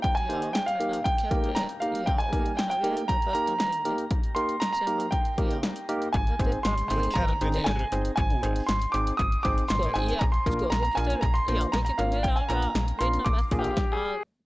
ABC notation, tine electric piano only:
X:1
M:4/4
L:1/8
Q:1/4=118
K:Eb
V:1 name="Tine electric piano"
z [B,EGc] z [B,EGB] z [B,EGB] z [B,EGB] | z [B,EGB] z [B,EGB] z [B,EGB] z [B,EGB] | z [B,EGB] z [B,EGB] z [B,EGB] z [B,EGB] | z [CEAc] z [CEAc] z [CEAc] z [CEAc] |
z [CEAc] z [CEAc] z [CEAc] z [CEAc] | z [B,DFB] z [B,DFB] z [B,DFc] z [B,DFB] | z [B,DFB] z [B,DFB] z [B,DFA] z2 |]